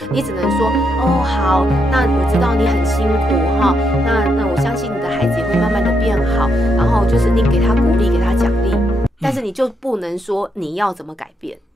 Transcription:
Already playing: sub bass C#2, analog synth pad C#4 D#4 A#4 C5, synth texture G#4
0.11 synth arpeggio sound C#3
0.15 analog synth pad D#5
0.43 synth arpeggio sound G#3, flute A#5
0.71 analog synth pad G#4
0.75 synth arpeggio sound C#4
0.84 analog synth pad F5
1.07 synth arpeggio sound F3, flute G#5
1.70 synth arpeggio sound C#3, flute G5
2.02 synth arpeggio sound C#3
2.34 synth arpeggio sound F3, flute F5
2.66 synth arpeggio sound F4
2.98 flute G5
3.30 synth arpeggio sound C#4
3.62 synth arpeggio sound C4, flute F5
3.94 synth arpeggio sound C#3
4.26 synth arpeggio sound C#4
4.57 synth arpeggio sound C#3
4.89 sub bass A#1, analog synth pad A#3, flute D#5
5.21 synth arpeggio sound A#2
5.53 synth arpeggio sound F3, analog synth pad F4
5.85 synth arpeggio sound A#3
6.17 synth arpeggio sound C#3, flute C#5
6.47 analog synth pad A#4
6.81 synth arpeggio sound A#2
7.13 synth arpeggio sound A#2, flute C5
7.45 synth arpeggio sound C#3, flute C#5
7.77 synth arpeggio sound C#4
8.41 synth arpeggio sound A#3
8.73 synth arpeggio sound G#3

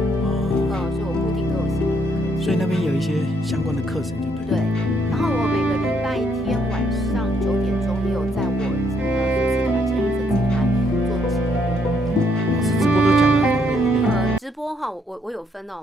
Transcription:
Already playing: felt piano B1 B2 G3 G4 A4 D5, double bass B1, cello G3, string section B3 G4 D5
0.20 felt piano G3
0.50 felt piano C2 G4, double bass C2, cello E3, string section C4 E5
0.82 felt piano E4
1.14 felt piano G3 E4
1.46 felt piano G2
1.80 felt piano E4 G4
2.13 felt piano G3
2.46 double bass A1, felt piano A1 A4, string section E4
2.82 felt piano E4
3.16 felt piano C4
3.49 felt piano E2
3.83 felt piano E4
4.18 felt piano C4
4.51 felt piano A1, double bass A1, cello A3, string section A3 G4 E5
4.85 felt piano E2
5.19 cello D4, felt piano E4
5.52 felt piano G4
5.83 cello C4, felt piano E5
6.15 cello B3, felt piano G4
6.46 felt piano B1, double bass B1, cello A3, string section B3 D5
6.78 felt piano B2
7.09 cello G3, felt piano D4
7.41 felt piano G4
7.72 felt piano D5
8.04 felt piano G4
8.35 felt piano C2, double bass C2, cello G3, string section G3 E4 E5
8.70 felt piano G2
9.02 cello C4, felt piano E4
9.36 felt piano G4
9.66 cello B3, felt piano E5
9.98 cello A3, felt piano G4
10.29 felt piano B1, double bass B1, cello G3, string section B3 F4 D5
10.61 felt piano B2
10.91 cello F3, felt piano F4
11.23 felt piano B4
11.55 felt piano F5
11.85 felt piano B4
12.15 felt piano A1, double bass A1, string section A3 G4 E5, cello A3
12.47 felt piano E2
12.80 cello D4, felt piano G4
13.11 felt piano C5
13.43 cello C4, felt piano G5
13.74 cello B3, felt piano A4
14.04 felt piano B1, double bass B1, cello A3, string section B3 D5

